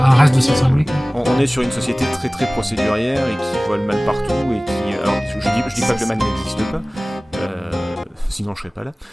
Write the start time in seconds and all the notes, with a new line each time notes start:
0.10 G1 D3 F3 B3 D4 G4
0.35 B3 D4 G4
0.47 F1 D3 F3 B3 D4 G4
0.86 G1 D3 F3 B3 D4 G4
1.24 B1 D3 F3 B3 D4 G4
1.62 D#2 C3 G3 C4 D#4 G4
1.87 C4 D#4 G4
2.00 F2 C3 G3 C4 D#4 G4 G5
2.39 G2 C3 G3 C4 D#4 G4 F5
2.76 D#2 C3 G3 C4 D#4 G4 D#5
3.14 F2 F3 C4 F4 G#4 C5
3.39 C4 F4 G#4
3.53 A#1 F3 C4 F4 G#4 A#4
3.86 C2 G#4 A#4
3.91 F3 C4 F4 G#4
4.28 D2 F3 C4 F4 G#4
4.67 D#2 C3 G3 C4 D#4 G4
4.91 C4 D#4 G4
5.05 C2 C3 G3 C4 D#4 G4
5.09 D#5
5.43 G1 C3 G3 C4 D#4 G4 F5
5.80 A#1 C3 G3 C4 D#4 G4 G5
6.19 C2 C3 G3 C4 D#4 G4 C6
6.45 C4 D#4 G4
6.57 D2 C3 G3 C4 D#4 G4
6.94 D#2 C3 G3 C4 D#4 G4
7.32 G2 C3 G3 C4 D#4 G4
7.70 F2 F3 C4 F4 G#4
7.96 C4 F4 G#4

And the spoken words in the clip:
un est reste de cette non. symbolique-là. On, on est sur une société très très procédurière et qui voit le mal partout et qui alors je, je dis je dis pas que le mal n'existe pas euh, sinon je serais pas là.